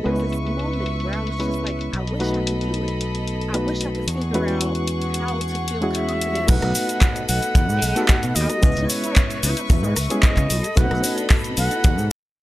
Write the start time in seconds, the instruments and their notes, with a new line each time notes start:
0.04 fingered electric bass C#2, reed electric piano G#3 B3 C#4 E4 B4, string section B4 E5 C#6, closed hi-hat
0.20 closed hi-hat
0.32 closed hi-hat
0.47 closed hi-hat
0.59 closed hi-hat
0.73 closed hi-hat
0.86 closed hi-hat
1.00 closed hi-hat
1.13 closed hi-hat
1.27 closed hi-hat
1.39 reed electric piano G#3 B3 C#4 E4 B4, closed hi-hat
1.54 closed hi-hat
1.67 closed hi-hat
1.81 closed hi-hat
1.93 fingered electric bass B1, string section A4 D#5 B5, closed hi-hat
2.07 closed hi-hat
2.19 reed electric piano A3 B3 D#4 F#4 B4, closed hi-hat
2.34 closed hi-hat
2.47 closed hi-hat
2.61 closed hi-hat
2.74 closed hi-hat
2.88 closed hi-hat
3.01 closed hi-hat
3.15 closed hi-hat
3.28 closed hi-hat
3.41 closed hi-hat
3.54 reed electric piano A3 B3 D#4 F#4 B4, closed hi-hat
3.68 closed hi-hat
3.81 closed hi-hat
3.95 closed hi-hat
4.07 fingered electric bass E2, string section G#4 F#5 C#6, closed hi-hat
4.22 closed hi-hat
4.33 reed electric piano G#3 C#4 E4 F#4 B4, closed hi-hat
4.48 closed hi-hat
4.61 closed hi-hat
4.75 closed hi-hat
4.87 closed hi-hat
5.02 closed hi-hat
5.14 closed hi-hat
5.28 closed hi-hat
5.41 closed hi-hat
5.55 closed hi-hat
5.68 closed hi-hat
5.81 reed electric piano G#3 C#4 E4 F#4 G#4, closed hi-hat
5.95 flute E5, closed hi-hat
6.09 closed hi-hat
6.21 closed hi-hat
6.35 closed hi-hat
6.47 fingered electric bass B1, reed electric piano A3 B3 D#4 F#4 B4, string section A4 D#5 B5, flute F#5, kick, closed hi-hat, crash, cabasa
6.62 fingered electric bass B1, cross-stick, closed hi-hat
6.75 open hi-hat, cabasa
6.89 closed hi-hat, cabasa
7.01 kick, clap, closed hi-hat, cabasa
7.16 closed hi-hat, cabasa
7.28 fingered electric bass B1, flute F#5, open hi-hat, cabasa
7.43 closed hi-hat, cabasa
7.55 fingered electric bass D#2, kick, closed hi-hat, cabasa
7.69 fingered electric bass G#2, cabasa
7.82 fingered electric bass B1, open hi-hat, cabasa
7.95 reed electric piano A3 B3 D#4 F#4 A4, closed hi-hat, cabasa
8.08 kick, clap, closed hi-hat, cabasa
8.23 fingered electric bass B2, closed hi-hat, cabasa
8.35 fingered electric bass D#2, flute D#5, open hi-hat, cabasa
8.50 cross-stick, closed hi-hat, cabasa
8.62 fingered electric bass C#2, reed electric piano G#3 B3 C#4 E4 B4, string section B4 E5 C#6, kick, closed hi-hat, cabasa
8.77 fingered electric bass C#2, closed hi-hat
8.89 flute C#5, open hi-hat, cabasa
9.04 closed hi-hat, cabasa
9.16 kick, clap, closed hi-hat, cabasa
9.30 closed hi-hat, cabasa
9.43 fingered electric bass C#2, open hi-hat, cabasa
9.57 closed hi-hat, cabasa
9.70 fingered electric bass E2, kick, closed hi-hat, cabasa
9.84 fingered electric bass G#2, cabasa
9.96 fingered electric bass C#2, cross-stick, open hi-hat, cabasa
10.10 reed electric piano G#3 B3 C#4 E4 G#4, closed hi-hat, cabasa
10.23 flute D#5, kick, clap, closed hi-hat, cabasa
10.37 fingered electric bass C#3, kick, clap, closed hi-hat, cabasa
10.50 fingered electric bass B1, string section A4 D#5 B5, open hi-hat, cabasa
10.64 closed hi-hat, cabasa
10.76 fingered electric bass B1, reed electric piano A3 B3 D#4 F#4 B4, flute F#5, kick, closed hi-hat, cabasa
10.91 fingered electric bass B1, cross-stick, closed hi-hat
11.04 open hi-hat, cabasa
11.18 closed hi-hat, cabasa
11.30 kick, clap, closed hi-hat, cabasa
11.44 closed hi-hat, cabasa
11.57 fingered electric bass B1, flute F#5, open hi-hat, cabasa
11.71 closed hi-hat, cabasa
11.84 fingered electric bass D#2, kick, closed hi-hat, cabasa
11.98 fingered electric bass G#2, cabasa